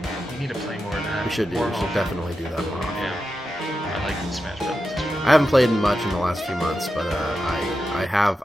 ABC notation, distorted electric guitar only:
X:1
M:4/4
L:1/16
Q:1/4=119
K:Fm
V:1 name="Distorted electric guitar" clef=bass
F,, F,,2 z4 E,3 F,,2 z2 B,,2 | F,,2 z2 F,, z A,,2 F,, C,2 F,, E,2 F,, C, | F,, F,,2 z4 E,3 F,,2 z2 B,,2 | F,,2 z2 F,, z3 F,,3 C,4 F,, |]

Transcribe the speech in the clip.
we need to play more of that. we should do. We should often. definitely do that more often. Yeah. I like Smash Brothers. It's fun. I haven't played much in the last few months, but uh, I I have.